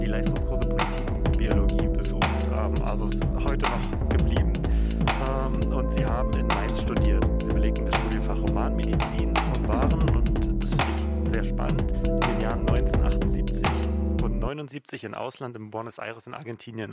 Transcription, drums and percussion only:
0.26 closed hi-hat, mid tom
0.36 kick, closed hi-hat
0.62 closed hi-hat
0.80 clap, mid tom
0.98 closed hi-hat
1.08 kick
1.26 kick, mid tom
1.33 closed hi-hat
1.51 kick
1.69 closed hi-hat
1.79 kick, closed hi-hat, mid tom
2.05 closed hi-hat
2.23 clap, mid tom
2.40 closed hi-hat
2.76 closed hi-hat, mid tom
3.12 closed hi-hat
3.22 kick, closed hi-hat, mid tom
3.48 closed hi-hat
3.65 clap
3.76 mid tom
3.83 closed hi-hat
3.93 kick
4.11 kick
4.19 closed hi-hat, mid tom
4.37 kick
4.55 closed hi-hat, mid tom
4.64 kick, closed hi-hat
4.91 closed hi-hat
5.01 mid tom
5.08 clap
5.26 closed hi-hat
5.54 mid tom
5.62 closed hi-hat
5.98 closed hi-hat, mid tom
6.07 kick, closed hi-hat
6.33 closed hi-hat
6.51 clap, mid tom
6.69 closed hi-hat
6.79 kick
6.97 kick, mid tom
7.05 closed hi-hat
7.22 kick
7.40 closed hi-hat
7.50 kick, closed hi-hat, mid tom
7.76 closed hi-hat
7.94 clap, mid tom
8.12 closed hi-hat
8.47 closed hi-hat, mid tom
8.83 closed hi-hat
8.93 kick, closed hi-hat, mid tom
9.01 clap
9.19 closed hi-hat
9.37 clap
9.47 mid tom
9.55 closed hi-hat
9.64 kick
9.73 high tom
9.82 kick, high tom
9.91 closed hi-hat, mid tom
10.01 mid tom
10.08 kick
10.26 closed hi-hat, mid tom
10.36 kick, closed hi-hat
10.62 closed hi-hat
10.72 mid tom
10.80 clap
10.98 closed hi-hat
11.26 mid tom
11.34 closed hi-hat
11.69 closed hi-hat, mid tom
11.79 kick, closed hi-hat
12.05 closed hi-hat
12.23 clap, mid tom
12.40 closed hi-hat
12.50 kick
12.68 kick, mid tom
12.76 closed hi-hat
12.94 kick
13.12 closed hi-hat
13.22 kick, closed hi-hat, mid tom
13.48 closed hi-hat
13.65 clap, mid tom
13.83 closed hi-hat
14.19 closed hi-hat, mid tom

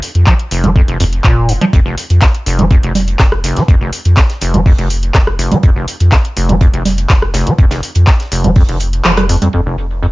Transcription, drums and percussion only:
0.02 open hi-hat
0.15 closed hi-hat
0.26 kick, clap
0.39 closed hi-hat
0.51 open hi-hat
0.64 closed hi-hat, low conga
0.76 kick
0.88 closed hi-hat
1.00 open hi-hat
1.13 closed hi-hat
1.24 kick, clap
1.49 open hi-hat
1.61 closed hi-hat, low conga
1.73 kick, closed hi-hat
1.98 closed hi-hat, open hi-hat
2.10 closed hi-hat
2.21 kick, snare, clap, closed hi-hat
2.34 closed hi-hat
2.46 closed hi-hat, open hi-hat
2.59 closed hi-hat, low conga
2.71 kick, closed hi-hat
2.83 closed hi-hat
2.95 snare, closed hi-hat, open hi-hat, low conga
3.08 closed hi-hat
3.19 kick, cross-stick, snare, clap, closed hi-hat
3.32 cross-stick
3.44 snare, closed hi-hat, open hi-hat
3.57 snare, closed hi-hat
3.68 kick, closed hi-hat
3.93 closed hi-hat, open hi-hat
4.05 closed hi-hat
4.17 kick, snare, clap, closed hi-hat
4.30 snare, closed hi-hat
4.41 snare, closed hi-hat, open hi-hat
4.54 closed hi-hat, low conga
4.66 kick, open hi-hat
4.78 closed hi-hat
4.90 closed hi-hat, open hi-hat
5.03 closed hi-hat
5.14 kick, cross-stick, snare, clap, closed hi-hat
5.27 cross-stick
5.39 closed hi-hat, open hi-hat
5.52 closed hi-hat, low conga
5.63 kick, closed hi-hat
5.88 closed hi-hat, open hi-hat
6.00 closed hi-hat
6.12 kick, snare, clap, closed hi-hat
6.25 closed hi-hat
6.37 open hi-hat
6.49 closed hi-hat, low conga
6.61 kick, closed hi-hat
6.74 closed hi-hat
6.85 snare, closed hi-hat, open hi-hat, low conga
6.98 closed hi-hat
7.09 kick, cross-stick, snare, clap, closed hi-hat
7.22 cross-stick
7.34 snare, closed hi-hat, open hi-hat
7.47 closed hi-hat
7.58 kick, closed hi-hat
7.71 snare, closed hi-hat
7.83 open hi-hat
7.95 closed hi-hat
8.07 kick, snare, clap, closed hi-hat
8.20 snare, closed hi-hat
8.32 snare, closed hi-hat, open hi-hat
8.44 closed hi-hat, low conga
8.56 kick, open hi-hat
8.69 closed hi-hat
8.80 closed hi-hat, open hi-hat
8.93 closed hi-hat
9.04 cross-stick, clap, closed hi-hat
9.17 cross-stick, closed hi-hat, low conga
9.29 open hi-hat
9.42 closed hi-hat, low conga
9.53 closed hi-hat
9.78 closed hi-hat
9.91 closed hi-hat
10.03 closed hi-hat

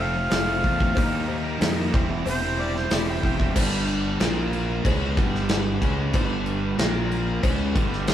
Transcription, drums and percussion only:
0.30 snare, open hi-hat, cowbell
0.64 kick
0.80 kick
0.95 kick, open hi-hat, cowbell
1.28 cowbell
1.61 snare, open hi-hat, cowbell
1.94 kick
2.26 open hi-hat, cowbell
2.58 cowbell
2.76 snare
2.91 snare, open hi-hat, cowbell
3.23 kick
3.40 kick
3.56 kick, crash, cowbell
3.87 crash
4.20 snare, cowbell, crash
4.53 crash
4.85 kick, cowbell, crash
5.17 kick, crash
5.35 snare
5.49 snare, cowbell, crash
5.82 kick, crash
6.13 kick, cowbell, crash
6.46 crash
6.79 snare, cowbell, crash
7.12 crash
7.43 kick, cowbell, crash
7.76 kick, crash
7.93 snare
8.07 snare, cowbell, crash

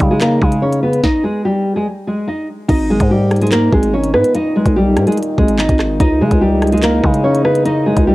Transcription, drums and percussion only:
0.00 kick, closed hi-hat
0.21 clap, closed hi-hat
0.42 kick
0.52 closed hi-hat
0.73 closed hi-hat
0.93 closed hi-hat
1.04 kick, snare
2.69 kick, closed hi-hat, crash
3.00 kick, closed hi-hat
3.31 cross-stick, closed hi-hat
3.36 closed hi-hat
3.42 closed hi-hat
3.47 closed hi-hat
3.52 clap, closed hi-hat
3.72 kick
3.83 closed hi-hat
4.04 closed hi-hat
4.14 cross-stick
4.24 closed hi-hat
4.35 closed hi-hat
4.66 kick, closed hi-hat
4.97 cross-stick, closed hi-hat
5.07 closed hi-hat
5.12 closed hi-hat
5.17 closed hi-hat
5.23 closed hi-hat
5.38 kick
5.48 closed hi-hat
5.59 clap
5.69 kick, closed hi-hat
5.79 cross-stick, clap
6.00 kick, closed hi-hat
6.31 kick, closed hi-hat
6.62 cross-stick, closed hi-hat
6.67 closed hi-hat
6.72 closed hi-hat
6.78 closed hi-hat
6.83 clap, closed hi-hat
7.04 kick
7.14 closed hi-hat
7.35 closed hi-hat
7.45 cross-stick
7.55 closed hi-hat
7.65 closed hi-hat
7.97 kick, closed hi-hat

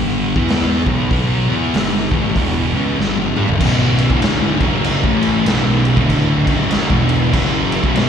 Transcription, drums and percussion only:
0.36 kick
0.48 snare, open hi-hat
0.86 kick
1.11 kick, open hi-hat
1.74 snare, open hi-hat
2.12 kick
2.36 kick, open hi-hat
3.01 snare
3.17 high tom
3.37 mid tom
3.49 floor tom
3.60 kick, crash
3.98 crash
4.10 kick
4.22 snare, crash
4.61 kick, crash
4.84 crash
5.04 kick
5.23 crash
5.46 snare, crash
5.85 crash
5.97 kick
6.09 kick, crash
6.47 kick, crash
6.71 snare, crash
6.90 kick
7.09 crash
7.33 kick, crash
7.72 crash
7.84 kick
7.95 snare, crash

